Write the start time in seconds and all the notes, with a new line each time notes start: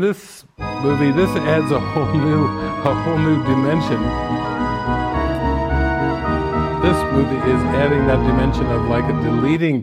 0.60 G#1 G#2 B3 D#4 G#4 B4 B5 D#6
0.89 G#1 G#2 D#4 B4 D#6
1.17 G#1 G#2 D#3 G#3 D#4 B4 C#5 D#6
1.45 G#1 G#2 B3 D#4 B4 D#6
1.60 D#5
1.73 G1 G2 A#3 C#4 D#4 A#4 C#6
2.02 G1 G2 C#4 D#4 A#4 C#6
2.18 B4
2.30 G1 G2 G3 D#4 A#4 C#5 C#6
2.58 G1 G2 A#3 D#4 E4 A#4 C#6
2.87 G#1 G#2 B3 D#4 G#4 B5
3.16 G#1 G#2 D#4 G#4 B4 B5
3.44 G#1 G#2 D#3 C#4 D#4 G#4 C#5 B5
3.72 G#1 G#2 G#3 D#4 G#4 B5
3.88 D#5
4.00 B1 B2 G#3 B3 D#4 G#4 G#5 B5
4.29 B1 B2 D#4 G#4 B5
4.45 A#4
4.57 B1 B2 B3 D#4 G#4 B4 B5
4.85 B1 B2 G#3 D#4 F#4 G#4 B5
5.13 C#2 C#3 A#3 E4 A#4 C#5 A#5
5.41 C#2 C#3 E4 A#4 A#5
5.69 C#2 C#3 C#4 E4 A#4 F#5 A#5
5.97 C#2 C#3 A#3 E4 A#4 A#5
6.11 E5
6.24 D#2 D#3 D#4 G4 D#5 A#5
6.53 D#2 D#4 G4 A#4 E5 A#5
6.81 D#2 G3 D#4 G4 D#5 A#5
7.11 D#2 D#4 G4 A#5
7.39 E1 E2 E3 B3 E4 G#4 G#5 B5
7.68 B3 G#4 B4
7.97 A#1 A#2 A#3 F4 C5 G#5 A#5
8.27 A#3 D5
8.55 D#2 D#3 B3 D#4 D#5 G#5 B5
8.85 B3 D#4
9.14 D#3 A#3 D#4 G4 G5 D#6
9.44 A#3 D#4 B5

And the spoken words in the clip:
this movie, this adds a whole new a whole new dimension. This movie is adding that dimension of like a deleting